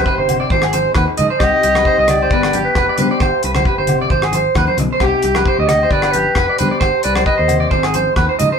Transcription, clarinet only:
0.06 0.51 C5 medium
1.39 2.10 D#5 loud
2.09 2.64 D5 loud
2.65 3.03 B4 medium
3.01 3.45 C5 medium
5.02 5.70 G4 loud
5.68 5.92 D#5 loud
5.91 6.13 D5 loud
6.12 6.60 B4 medium
6.58 7.06 C5 medium
7.04 7.26 D5 medium
7.26 7.68 D#5 medium

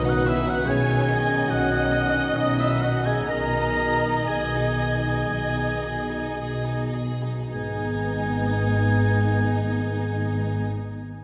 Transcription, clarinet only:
0.06 0.28 F#4 medium
0.26 0.48 E4 medium
0.46 0.67 F#4 medium
0.65 1.50 G#4 medium
1.49 2.38 F#4 soft
2.37 2.61 D#4 soft
2.60 2.85 E4 soft
2.83 3.08 F#4 soft
3.06 3.30 G#4 soft
3.28 4.28 A#4 medium
4.28 6.91 G#4 soft
7.51 10.65 G#4 soft

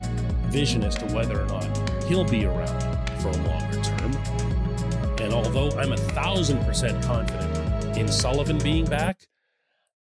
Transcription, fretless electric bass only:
0.03 0.79 A#1 medium
1.08 1.30 B1 medium
1.35 2.37 G#1 medium
3.20 3.41 D#2 medium
3.46 4.21 G#1 loud
4.25 5.00 A#1 medium
5.30 5.51 B1 medium
5.56 6.58 G#1 loud
6.61 7.37 B1 medium
7.40 7.62 D#2 loud
7.67 8.42 G#1 loud
8.46 9.10 A#1 medium

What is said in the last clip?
vision as to whether or not he'll be around for a longer term. And although I'm a thousand percent confident in Sullivan being back,